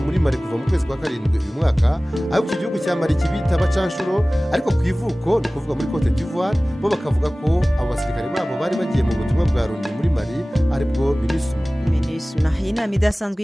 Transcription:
Already playing: C2 C3 A#3 D4 E4 G4
0.16 A#1, kick
0.32 closed hi-hat
0.67 A1, kick, closed hi-hat
1.05 cross-stick, closed hi-hat
1.25 kick
1.40 open hi-hat
1.62 C2, kick
1.77 D2 D3 F3 C4 D4, kick, closed hi-hat
2.13 F3 C4 E4 A4, closed hi-hat
2.49 C5, cross-stick, closed hi-hat
2.81 C#5
2.86 D5, closed hi-hat
3.09 C2, kick
3.21 F5, closed hi-hat
3.45 kick
3.58 D5, kick, closed hi-hat
3.98 cross-stick, closed hi-hat
4.18 kick
4.31 D2 C5, open hi-hat
4.69 A#1 A#2 C4 D4 A#4, kick, closed hi-hat
5.09 closed hi-hat
5.44 cross-stick, closed hi-hat
5.80 A3 C4 D4, closed hi-hat
6.02 A1, kick
6.18 closed hi-hat
6.53 G1, kick, closed hi-hat
6.91 cross-stick, closed hi-hat
7.11 kick
7.25 closed hi-hat
7.47 F1, kick
7.62 G1 G3 F4 D5 A#5, kick, closed hi-hat
7.98 F5
8.02 closed hi-hat
8.35 E5, cross-stick, closed hi-hat
8.73 A3 A#3 F4, closed hi-hat
8.95 F1, kick
9.08 D5, closed hi-hat
9.31 kick
9.45 kick, closed hi-hat
9.83 cross-stick, closed hi-hat
10.04 kick
10.18 A#1, open hi-hat
10.53 C2 C3 A#3 D4 E4 C5, kick, closed hi-hat
10.95 closed hi-hat
11.29 cross-stick, closed hi-hat
11.65 closed hi-hat
11.87 A#1, kick
12.03 closed hi-hat
12.38 A1, kick, closed hi-hat
12.76 cross-stick, closed hi-hat
12.96 kick

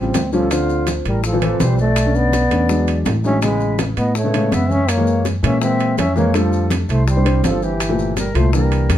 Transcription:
Already playing: A1 C#3 F3 G3 C4
0.14 D2, high bongo, low bongo, high conga, high timbale, low timbale, maracas
0.33 F3 G3 C#4 A4, maracas
0.51 D3 F3 C4 F4, high bongo, high conga, high timbale, maracas
0.69 high bongo, high conga, maracas
0.87 high bongo, high conga, high timbale, maracas
1.05 A1 G3 A#4, high bongo, high conga, high timbale, maracas
1.24 F3 A4, high bongo, high conga, maracas
1.33 E3 F3 C4
1.41 E3 F3 C4 A4, high bongo, high conga, high timbale, maracas
1.60 B1 G3 C5, high bongo, low bongo, high conga, high timbale, low timbale, maracas
1.78 A3 D5, maracas
1.96 high bongo, high conga, high timbale, maracas
2.06 D3 A3 C#4
2.15 B3 D5, high bongo, high conga, maracas
2.32 high bongo, high conga, high timbale, maracas
2.51 E2 D3 A3 C#4, high bongo, high conga, high timbale, maracas
2.69 F#3 G#3 D4, high bongo, high conga, maracas
2.87 high bongo, high conga, high timbale, maracas
3.05 A1, high bongo, low bongo, high conga, high timbale, low timbale, maracas
3.24 F#3 G#3 C#4 D4 E5, maracas
3.42 C#3 G#3 B3 B4, high bongo, high conga, high timbale, maracas
3.60 high bongo, high conga, maracas
3.79 high bongo, high conga, high timbale, maracas
3.97 A2 B3 D#5, high bongo, high conga, high timbale, maracas
4.15 A3 C#5, high bongo, high conga, maracas
4.24 C#3 G#3 B3
4.34 C#3 G#3 B3, high bongo, high conga, high timbale, maracas
4.52 F#2 B3 E5, high bongo, low bongo, high conga, high timbale, maracas
4.70 C#4 E5, high conga, maracas
4.89 A#3 C#5, high bongo, high timbale, maracas
4.97 E3 G#3 A#3
5.07 high bongo, high conga, maracas
5.25 high bongo, high conga, high timbale, maracas
5.43 A#2 E3 G#3 A#3 C#4 E5, high bongo, high conga, high timbale, maracas
5.61 E3 G#3 A#3 C4 E5, high bongo, high conga, maracas
5.79 high bongo, high conga, high timbale, maracas
5.98 F2 C#4 E5, high bongo, low bongo, high conga, high timbale, low timbale, maracas
6.15 E3 G#3 A#3 C#5, high conga, maracas
6.34 D3 F3 G3 A3 A4, high bongo, high conga, high timbale, maracas
6.52 high bongo, maracas
6.70 high bongo, high conga, high timbale, maracas
6.89 C2 A3 C5, high bongo, high timbale, maracas
7.07 G3 C5, high bongo, high conga, maracas
7.16 D3 G3 C4
7.25 D3 G3 C4, high bongo, high timbale, maracas
7.43 G1 F3 A4, high bongo, low bongo, high conga, high timbale, low timbale, maracas
7.62 E3 G4, maracas
7.80 high bongo, high conga, high timbale, maracas
7.89 A#2 F3 A3
7.98 high bongo, high conga, maracas
8.17 G3 A#4, high bongo, high conga, high timbale, maracas
8.34 C2 A#2 F3 A3 C5, high bongo, high conga, high timbale, maracas
8.53 D3 E3 G3 A#3 A#4, high bongo, high conga, maracas
8.71 high bongo, high conga, high timbale, maracas
8.89 F2, high bongo, low bongo, high conga, high timbale, maracas

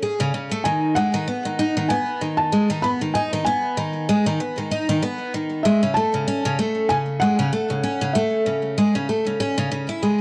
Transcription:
0.02 G#4
0.20 C#3
0.34 C#3
0.51 A3
0.64 D#3 G#5
0.95 G#3 F#5
1.14 D#3
1.28 B3
1.45 D#3
1.59 D#4
1.77 D#3
1.89 B3 G#5
2.21 D#3
2.37 A5
2.52 G#3
2.70 D#3
2.82 B3 B5
3.01 D#3
3.14 D#4 G#5
3.33 D#3
3.45 B3 G#5
3.77 D#3
4.09 G#3
4.26 D#3
4.40 B3
4.58 D#3
4.71 D#4
4.89 D#3
5.03 B3
5.34 D#3
5.63 G#3 E5
5.83 C#3
5.94 A3 A5
6.14 C#3
6.28 C#4
6.45 C#3
6.59 A3
6.89 C#3 G#5
7.20 G#3 F#5
7.39 C#3
7.53 A3
7.70 C#3
7.84 C#4
8.01 C#3
8.13 A3 E5
8.46 C#3
8.78 G#3
8.95 C#3
9.09 A3
9.26 C#3
9.40 C#4
9.58 C#3
9.71 C#3
9.89 E4
10.03 G#3

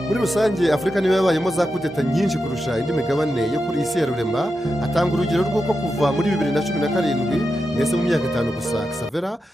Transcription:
Already playing: C2 A#3 C4 G4 D#5
0.19 A#4
0.65 C5 G5
1.09 A#4
1.54 D#4
1.98 D#2 F4 F5
2.43 A#3
2.88 A#4
3.32 F4
3.76 A#4
4.20 F4
4.64 D2 G#3 D5 F5
5.09 G#3
5.52 D5
5.97 G#4 G#5
6.41 D5 G5
6.86 F4 F5
7.31 D#2 A#3 G4 C5 D#5
7.76 A#3
8.21 C5
8.65 A#4 D#5

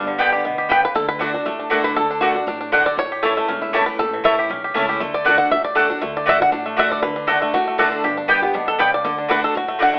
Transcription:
Already playing: G1 G2 G3 D4
0.07 D3
0.18 D3 G3 B3 G4 D5 G5
0.32 G4
0.44 D2 B2 B3
0.58 G4
0.69 C#3 B3 G4 B4 D5 G5
0.85 B4
0.95 D2 D3 A4
1.08 B4
1.19 D3 A3 D4 F#4 D5 F#5
1.34 D4 F#4
1.45 A1 A2 A3
1.59 D4
1.70 D3 A3 D4 F#4 D5 F#5
1.84 B4
1.96 D2 D3 A4
2.11 D4
2.21 D3 A3 D4 F#4 D5 F#5
2.34 D4 F#4
2.47 A1 A2 D4
2.61 D4
2.72 D3 A3 D4 F#4 D5 F#5
2.86 D5
2.97 A1 A2 C#5
3.12 G4
3.22 E3 A3 C#4 E4 A4 C#5 A5
3.37 A3
3.48 E1 E2 C#4
3.62 E4
3.73 E3 A3 C#4 E4 G4 C#5 A5
3.86 B4
3.99 A1 A2 A4
4.13 E3
4.24 A1 E3 A3 C#4 E4 C#5 E5 A5
4.39 G4
4.49 B1 E2 C#4
4.64 G4
4.74 C#2 E3 A3 C#4 E4 C#5 A5
4.89 G4
5.00 D2 D3 A3
5.14 D5
5.25 D3 A3 D4 F#4 D5 F#5
5.38 F#5
5.51 A1 A2 E5
5.64 D5
5.75 D3 A3 D4 F#4 A4 D5 F#5
5.89 D4 F#4
6.01 D2 D3 A3
6.17 D5
6.26 D3 A3 D4 F#4 D5 E5 F#5
6.40 D4 F#4 F#5
6.52 A1 A2 D4
6.66 A3
6.76 D3 A3 D4 F#4 D5 E5 F#5
6.92 D5
7.02 D2 D3 B4
7.16 D4
7.27 D3 A3 D4 F#4 A4 D5 F#5
7.42 A3
7.53 A1 A2 F#4
7.67 A3
7.78 D3 A3 D4 F#4 A4 D5 F#5
7.92 D4
8.04 G1 G2 G4
8.17 D4
8.28 D3 G3 B3 G4 D5 G5
8.42 B3 G4
8.54 B1 B2 D4
8.68 A4
8.79 C#2 C#3 B3 G4 B4 D5 G5
8.94 D5
9.04 D2 D3
9.18 D4
9.28 D3 A3 D4 F#4 B4 D5 F#5
9.44 A4
9.55 A1 A2 F#4
9.68 A3
9.79 D3 A3 D4 F#4 D5 F#5
9.94 A3

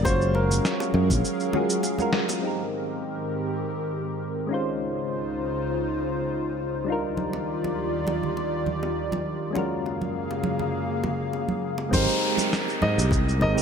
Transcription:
Already playing: F#1 F5
0.02 F#3 G#3 C#4 F4 G#4 A#4 C5, kick, high bongo, high conga, shaker
0.08 F#4 C#5
0.22 shaker
0.35 A#4, high bongo
0.51 high conga, shaker
0.65 snare, shaker
0.80 high bongo, shaker
0.94 F#2, high conga
1.10 A#1, kick, high bongo, low conga, shaker
1.25 shaker
1.40 shaker
1.53 G#3 C#4 F4 F#4 G#4, high bongo, high conga, low conga
1.70 shaker
1.83 high bongo, shaker
1.98 G#3 C#4 F4 F#4 A#4, high conga, shaker
2.13 snare
2.29 high bongo, shaker
2.40 G#2 D#3 G#3 C4 D#4 G4 A#4
2.45 G4 A#4
4.47 G#3 C#4 D#4
4.51 C#2 C#3 D#4 F4 C5
6.84 D#2 D#3 G3 D4 D#4 F4 G4 D5
6.90 F4 A#4
7.17 high conga
7.33 high bongo
7.64 high bongo, high conga
8.07 high bongo, high conga
8.23 low conga
8.37 high bongo
8.66 high conga, low conga
8.83 high bongo
9.12 high bongo, high conga
9.50 F#2 C#3 G#3 A#3 C#4 G#4 F5
9.55 F4 F#4 A#4, high bongo, high conga
9.86 high bongo
10.01 high conga
10.31 high bongo
10.44 high conga
10.59 high bongo, low conga
11.04 high bongo, high conga, low conga
11.33 high bongo
11.48 high conga
11.78 high bongo
11.89 G#1 G#3 C4 D#4 G4, kick, high bongo, high conga
11.93 G4 A#4 C5, downlifter, shaker
12.09 shaker
12.37 high bongo, high conga, shaker
12.53 snare, shaker
12.68 high bongo, shaker
12.82 G#2 D#5, high conga
12.98 C2, shaker
13.11 kick, high bongo, shaker
13.29 shaker
13.39 G#1 G#3 C4 D#4 G4 A#4 D#5, high bongo, high conga
13.54 G#3 C4 D#4 G4 A#4, low conga, shaker

